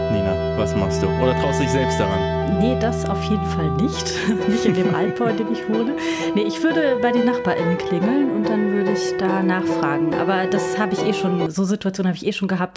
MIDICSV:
0, 0, Header, 1, 5, 480
1, 0, Start_track
1, 0, Key_signature, 1, "minor"
1, 0, Tempo, 1084991
1, 844, Tempo, 1015228
1, 1804, Time_signature, 4, 2, 24, 8
1, 1804, Tempo, 896861
1, 2764, Tempo, 958466
1, 3244, Tempo, 888889
1, 3724, Tempo, 846262
1, 5927, End_track
2, 0, Start_track
2, 0, Title_t, "Violin"
2, 0, Program_c, 0, 40
2, 0, Note_on_c, 0, 76, 52
2, 1568, Note_off_c, 0, 76, 0
2, 1811, Note_on_c, 0, 79, 38
2, 1854, Note_off_c, 0, 79, 0
2, 2064, Note_on_c, 0, 79, 33
2, 2106, Note_off_c, 0, 79, 0
2, 2290, Note_on_c, 0, 79, 33
2, 2333, Note_off_c, 0, 79, 0
2, 2530, Note_on_c, 0, 79, 37
2, 2573, Note_off_c, 0, 79, 0
2, 2766, Note_on_c, 0, 79, 37
2, 2806, Note_off_c, 0, 79, 0
2, 3004, Note_on_c, 0, 79, 36
2, 3044, Note_off_c, 0, 79, 0
2, 3258, Note_on_c, 0, 79, 39
2, 3301, Note_off_c, 0, 79, 0
2, 3502, Note_on_c, 0, 79, 39
2, 3545, Note_off_c, 0, 79, 0
2, 3734, Note_on_c, 0, 81, 40
2, 3779, Note_off_c, 0, 81, 0
2, 3975, Note_on_c, 0, 81, 33
2, 4020, Note_off_c, 0, 81, 0
2, 4212, Note_on_c, 0, 81, 37
2, 4258, Note_off_c, 0, 81, 0
2, 4451, Note_on_c, 0, 81, 38
2, 4497, Note_off_c, 0, 81, 0
2, 4691, Note_on_c, 0, 81, 39
2, 4737, Note_off_c, 0, 81, 0
2, 4929, Note_on_c, 0, 81, 39
2, 4974, Note_off_c, 0, 81, 0
2, 5165, Note_on_c, 0, 81, 45
2, 5210, Note_off_c, 0, 81, 0
2, 5415, Note_on_c, 0, 81, 42
2, 5460, Note_off_c, 0, 81, 0
2, 5654, Note_on_c, 0, 78, 43
2, 5700, Note_off_c, 0, 78, 0
2, 5884, Note_on_c, 0, 78, 38
2, 5927, Note_off_c, 0, 78, 0
2, 5927, End_track
3, 0, Start_track
3, 0, Title_t, "Violin"
3, 0, Program_c, 1, 40
3, 0, Note_on_c, 1, 71, 34
3, 311, Note_off_c, 1, 71, 0
3, 376, Note_on_c, 1, 69, 52
3, 1087, Note_on_c, 1, 67, 35
3, 1094, Note_off_c, 1, 69, 0
3, 1322, Note_off_c, 1, 67, 0
3, 1325, Note_on_c, 1, 67, 39
3, 1795, Note_off_c, 1, 67, 0
3, 1807, Note_on_c, 1, 71, 38
3, 1849, Note_off_c, 1, 71, 0
3, 2054, Note_on_c, 1, 71, 36
3, 2097, Note_off_c, 1, 71, 0
3, 2286, Note_on_c, 1, 71, 38
3, 2329, Note_off_c, 1, 71, 0
3, 2526, Note_on_c, 1, 71, 35
3, 2569, Note_off_c, 1, 71, 0
3, 2766, Note_on_c, 1, 71, 38
3, 2806, Note_off_c, 1, 71, 0
3, 3007, Note_on_c, 1, 71, 36
3, 3047, Note_off_c, 1, 71, 0
3, 3250, Note_on_c, 1, 71, 38
3, 3293, Note_off_c, 1, 71, 0
3, 3494, Note_on_c, 1, 71, 38
3, 3538, Note_off_c, 1, 71, 0
3, 3724, Note_on_c, 1, 72, 41
3, 3770, Note_off_c, 1, 72, 0
3, 3972, Note_on_c, 1, 72, 40
3, 4017, Note_off_c, 1, 72, 0
3, 4213, Note_on_c, 1, 72, 42
3, 4259, Note_off_c, 1, 72, 0
3, 4451, Note_on_c, 1, 72, 39
3, 4497, Note_off_c, 1, 72, 0
3, 4690, Note_on_c, 1, 72, 39
3, 4735, Note_off_c, 1, 72, 0
3, 4932, Note_on_c, 1, 72, 34
3, 4977, Note_off_c, 1, 72, 0
3, 5162, Note_on_c, 1, 72, 40
3, 5208, Note_off_c, 1, 72, 0
3, 5412, Note_on_c, 1, 72, 40
3, 5457, Note_off_c, 1, 72, 0
3, 5652, Note_on_c, 1, 71, 45
3, 5697, Note_off_c, 1, 71, 0
3, 5895, Note_on_c, 1, 71, 42
3, 5927, Note_off_c, 1, 71, 0
3, 5927, End_track
4, 0, Start_track
4, 0, Title_t, "Cello"
4, 0, Program_c, 2, 42
4, 0, Note_on_c, 2, 40, 36
4, 1681, Note_off_c, 2, 40, 0
4, 1806, Note_on_c, 2, 66, 62
4, 2535, Note_on_c, 2, 64, 51
4, 2543, Note_off_c, 2, 66, 0
4, 2655, Note_on_c, 2, 66, 50
4, 2663, Note_off_c, 2, 64, 0
4, 2763, Note_on_c, 2, 64, 59
4, 2770, Note_off_c, 2, 66, 0
4, 3246, Note_on_c, 2, 71, 57
4, 3254, Note_off_c, 2, 64, 0
4, 3727, Note_on_c, 2, 69, 64
4, 3735, Note_off_c, 2, 71, 0
4, 3846, Note_off_c, 2, 69, 0
4, 3849, Note_on_c, 2, 67, 55
4, 3968, Note_on_c, 2, 66, 56
4, 3976, Note_off_c, 2, 67, 0
4, 4091, Note_on_c, 2, 64, 52
4, 4100, Note_off_c, 2, 66, 0
4, 4206, Note_on_c, 2, 66, 58
4, 4215, Note_off_c, 2, 64, 0
4, 4684, Note_on_c, 2, 64, 63
4, 4692, Note_off_c, 2, 66, 0
4, 5164, Note_on_c, 2, 66, 62
4, 5173, Note_off_c, 2, 64, 0
4, 5639, Note_off_c, 2, 66, 0
4, 5642, Note_on_c, 2, 67, 67
4, 5927, Note_off_c, 2, 67, 0
4, 5927, End_track
5, 0, Start_track
5, 0, Title_t, "Viola"
5, 0, Program_c, 3, 41
5, 0, Note_on_c, 3, 67, 37
5, 1700, Note_off_c, 3, 67, 0
5, 1801, Note_on_c, 3, 52, 42
5, 1844, Note_off_c, 3, 52, 0
5, 2044, Note_on_c, 3, 52, 40
5, 2087, Note_off_c, 3, 52, 0
5, 2288, Note_on_c, 3, 52, 40
5, 2331, Note_off_c, 3, 52, 0
5, 2527, Note_on_c, 3, 52, 39
5, 2570, Note_off_c, 3, 52, 0
5, 2759, Note_on_c, 3, 52, 42
5, 2799, Note_off_c, 3, 52, 0
5, 2994, Note_on_c, 3, 52, 38
5, 3034, Note_off_c, 3, 52, 0
5, 3248, Note_on_c, 3, 52, 45
5, 3291, Note_off_c, 3, 52, 0
5, 3496, Note_on_c, 3, 52, 37
5, 3539, Note_off_c, 3, 52, 0
5, 3732, Note_on_c, 3, 52, 44
5, 3778, Note_off_c, 3, 52, 0
5, 3970, Note_on_c, 3, 52, 40
5, 4015, Note_off_c, 3, 52, 0
5, 4211, Note_on_c, 3, 52, 43
5, 4256, Note_off_c, 3, 52, 0
5, 4457, Note_on_c, 3, 52, 43
5, 4502, Note_off_c, 3, 52, 0
5, 4685, Note_on_c, 3, 52, 45
5, 4731, Note_off_c, 3, 52, 0
5, 4923, Note_on_c, 3, 52, 48
5, 4968, Note_off_c, 3, 52, 0
5, 5169, Note_on_c, 3, 52, 52
5, 5215, Note_off_c, 3, 52, 0
5, 5406, Note_on_c, 3, 52, 41
5, 5452, Note_off_c, 3, 52, 0
5, 5651, Note_on_c, 3, 51, 50
5, 5697, Note_off_c, 3, 51, 0
5, 5890, Note_on_c, 3, 51, 45
5, 5927, Note_off_c, 3, 51, 0
5, 5927, End_track
0, 0, End_of_file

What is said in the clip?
Nina, was machst du? Oder traust du dich selbst daran? Nee, das auf jeden Fall nicht. nicht in dem Altbau, in dem ich wohne. Nee, ich würde bei den NachbarInnen klingeln und dann würde ich da nachfragen. Aber das habe ich eh schon, so Situationen habe ich eh schon gehabt.